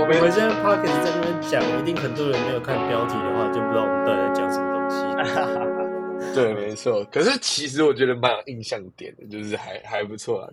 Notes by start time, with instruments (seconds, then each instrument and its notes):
Already playing: fingered electric bass B1, flugelhorn D#4
0.13 fingered electric bass C#2, tonewheel organ D#3 F#3 B3, upright piano B3 D#4 F#4 B4, clean electric guitar F#4 B4 D#5, kick, closed hi-hat
0.32 tonewheel organ B2, closed hi-hat
0.50 fingered electric bass B1, kick, cross-stick, closed hi-hat
0.69 tonewheel organ B2, closed hi-hat
0.86 tonewheel organ D#3 F#3 B3, upright piano B3 D#4 F#4 B4, clean electric guitar F#4 B4 D#5, closed hi-hat
1.05 tonewheel organ B2, muted clean electric guitar stroke, closed hi-hat
1.23 fingered electric bass G#1, kick, closed hi-hat
1.42 tonewheel organ G#2, closed hi-hat
1.60 fingered electric bass A1, tonewheel organ D#3 G#3 B3, upright piano B3 D#4 G#4 B4, clean electric guitar G#4 B4 D#5, closed hi-hat
1.79 fingered electric bass B1, tonewheel organ G#2
1.96 fingered electric bass G#1, kick, cross-stick, closed hi-hat
2.15 tonewheel organ G#2, closed hi-hat
2.33 fingered electric bass E1, tonewheel organ D#3 G#3 B3, upright piano B3 D#4 G#4 B4, clean electric guitar G#4 B4 D#5, closed hi-hat
2.51 muted clean electric guitar stroke
2.69 fingered electric bass F#1, tonewheel organ F#3 A3 C#4, upright piano A3 C#4 F#4 A4, flugelhorn C#4, clean electric guitar F#4 A4
2.74 clean electric guitar C#5